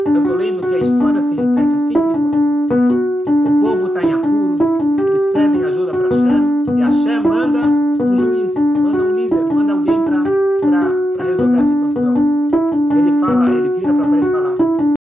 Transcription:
felt piano
0.06 D4
0.25 F#4
0.62 F#4
0.81 B3
1.00 D4
1.38 B3
1.57 D4
1.95 E4
2.14 D4
2.33 D4
2.70 B3
2.90 F#4
3.27 D4
3.46 D4
3.65 F#4
4.03 E4
4.23 D4
4.60 E4
4.79 D4
4.98 G4
5.35 D4
5.54 F#4
5.93 F#4
6.11 B3
6.29 D4
6.67 B3
6.86 D4
7.25 E4
7.43 D4
7.62 D4
8.00 B3
8.18 F#4
8.56 D4
8.75 D4
8.93 F#4
9.31 E4
9.50 D4
9.88 E4
10.06 D4
10.25 G4
10.62 D4
10.81 F#4
11.19 F#4
11.39 B3
11.58 D4
11.96 B3
12.15 D4
12.53 E4
12.72 D4
12.90 D4
13.28 B3
13.47 F#4
13.84 D4
14.03 D4
14.22 F#4
14.59 E4
14.79 D4

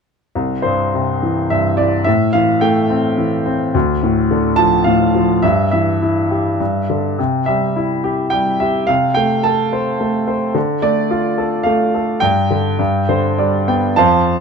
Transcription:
grand piano
0.35 C2
0.62 G2 C5
0.94 C3
1.23 E3
1.50 G2 E5
1.77 E3 D5
2.04 A2 E5
2.33 E3 F5
2.61 A3 G5
2.90 C4
3.17 E3
3.46 C4
3.74 D2
4.03 A2
4.31 D3
4.56 F3 A5
4.84 A2 F5
5.15 F3
5.42 G2 E5
5.71 E3 E5
6.02 E4
6.31 G4
6.60 G2
6.90 D3
7.18 C3
7.46 G3 E5
7.76 E4
8.04 G4
8.30 G3 G5
8.60 G4 E5
8.87 C3 F5
9.14 A3 G5
9.43 A4 A5
9.73 C5
10.00 A3
10.27 C5
10.54 D3
10.82 A3 D5
11.10 F4
11.38 A4
11.63 A3 F5
11.95 A4
12.20 G2 G5
12.51 D3
12.79 G2
13.09 D3 C5
13.38 G3 D5
13.68 B3 G5
13.96 F2 C5 F5 A5

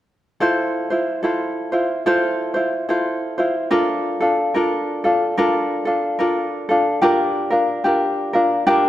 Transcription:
ukulele
0.40 E4 F4 A4 C5
0.90 E4 F4 C5
1.23 E4 F4 A4 C5
1.72 E4 F4 C5
2.06 E4 F4 A4 C5
2.54 E4 F4 C5
2.89 E4 F4 A4 C5
3.38 E4 F4 C5
3.71 D4 F4 A4 A#4
4.21 D4 F4 A4
4.54 D4 F4 A4 A#4
5.04 D4 F4 A4
5.38 D4 F4 A4 A#4
5.85 D4 F4 A4
6.19 D4 F4 A4 A#4
6.69 D4 F4 A4
7.02 D4 F4 G4 A#4
7.50 D4 F4 A#4
7.84 D4 F4 G4 A#4
8.33 D4 F4 A#4
8.67 D4 F4 G4 A#4

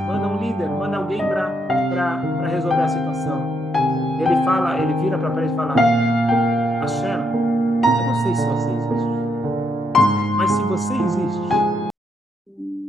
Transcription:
grand piano
Already playing: G2 G5
0.14 G3
0.68 D3
1.19 G3 D#5
1.69 C3 F5
2.23 D#3
2.71 C4 G5
3.25 D#3
3.74 C3 G#5
4.26 C4 G5
4.79 D#3
5.29 C4
5.75 A#2 F5
6.29 A#3 G5
6.81 D3
7.34 A#3
7.83 A#2 A#5
8.38 D3
8.90 A#3
9.44 D3
9.95 G#2 C6
10.50 G#3
10.99 F3
11.51 G#3 G#5

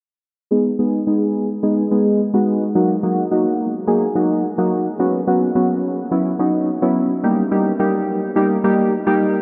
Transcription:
synth keys
0.51 G#3 B3 D#4 G#4
0.79 G#3 B3 D#4 G#4
1.07 G#3 B3 D#4 G#4
1.63 G#3 B3 D#4 G#4
1.91 G#3 B3 D#4 G#4
2.34 G#3 B3 D#4 F#4
2.75 F#3 A#3 D#4 F#4
3.03 F#3 A#3 D#4 F#4
3.31 F#3 A#3 D#4 F#4
3.87 F#3 A#3 D#4 G#4
4.15 F#3 A#3 D#4 F#4
4.58 F#3 A#3 D#4 F#4
4.99 F#3 B3 C#4 F#4
5.27 F#3 B3 C#4 F#4
5.55 F#3 B3 C#4 F#4
6.11 F#3 B3 C#4 E4
6.39 F#3 B3 C#4 D#4
6.82 F#3 B3 C#4 E4
7.23 G3 A#3 D#4 G4
7.51 G3 A#3 D#4 G4
7.79 G3 A#3 D#4 G4
8.36 G3 A#3 D#4 G4
8.64 G3 A#3 D#4 G4
9.07 G3 A#3 D#4 G4

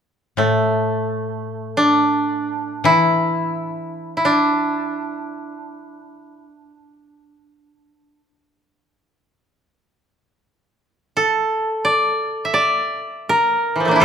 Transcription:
koto
0.37 A2 A3
1.77 D4
2.84 E3 E4
4.17 E4
4.25 D4
11.17 A4
11.85 D5
12.45 E5
12.54 D5
13.29 A#4
13.76 E3
13.80 F3
13.85 A3 A#3
13.91 D4
13.96 E4
14.00 A2 F4

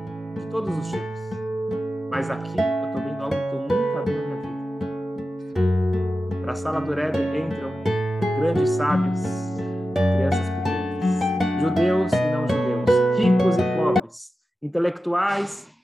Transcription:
nylon-string guitar
Already playing: A2 E3 A3
0.07 C#4
0.36 A3
0.67 E3
0.93 A2 A4
1.31 A3
1.71 A3 C#4
2.14 E3
2.58 A3 C#4 E5
2.97 A3
3.31 C#3 C#5
3.70 A3 B4
4.06 A3 C#4 A4
4.43 C#4
4.81 A3 C#4
5.18 A3
5.55 F#2 F#4
5.93 A3
6.31 A3 C#4
6.73 C#3
7.14 A3 C#4 C#5
7.51 A3
7.86 A2 A4
8.21 A3 G#4
8.55 A3 C#4 F#4
8.90 F#3
9.24 A3 C#4
9.58 A3
9.96 F#2 D5
10.31 A3 F#5
10.65 A3 D4 A5
11.02 F#3
11.21 G5
11.40 A3 D4 F#5
11.76 A3 E5
12.12 B2 D#5
12.49 A3 C#5
12.87 A3 F#4 B4
13.23 F#3
13.40 C#5
13.59 A3 F#4 D#5
13.96 A3 F#5

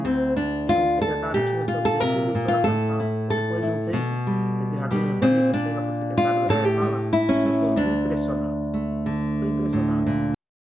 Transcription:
nylon-string guitar
Already playing: E4
0.05 D2 C4
0.36 D4
0.69 F4
1.02 A4
1.34 A#2 G4
1.68 F4
1.85 A4
2.00 C3 A#4
2.35 A#2
2.48 F4
2.64 A2 A4
3.00 E4
3.30 A4
3.63 E4
3.93 B2 B3
4.27 G3
4.91 G3 B3 G4
5.22 A#2 C4
5.54 D4
6.18 F4
6.49 A2 A4
6.65 G4
6.82 A3
7.13 E4
7.29 C#4
7.45 A3
7.76 D2 D4
8.74 A3
9.06 D3
9.73 A2
10.06 A#2

